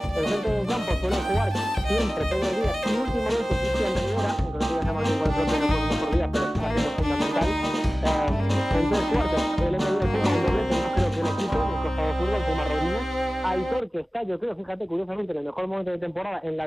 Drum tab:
CC |--------|--------|--------|--------|
SD |--o---o-|-oo---o-|--o---o-|--o---o-|
FT |--------|--------|--------|--------|
BD |o---o---|o---o---|o---o---|o---o---|

CC |--------|--------|--------|--------|
SD |oooooooo|--o---oo|--o---o-|--o-o-o-|
FT |--------|--------|--------|--------|
BD |o---o---|o---o---|o---o---|o---o---|

CC |--------|x-------|--------|--------|
SD |--o-o-oo|--o---o-|--o---oo|--o---oo|
FT |--------|--------|--------|--------|
BD |o---o---|o---o---|o---o---|o---o---|

CC |--------|--------|--------|
SD |--o-oooo|--------|--------|
FT |--------|o-------|--------|
BD |o---o---|o-------|--------|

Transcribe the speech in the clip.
El centro del campo suelen jugar siempre Pedro Díaz y últimamente Cristian Rivera, aunque el otro día se marcó gol en propio no fue su mejor día, pero estaba siendo fundamental. en tres cuartos, el otro día el Puma, un doblete, no creo que lo quiten, el costado zurdo, el Puma Rodríguez. Aitor, que está, yo creo, fíjate, curiosamente, en el mejor momento de temporada en la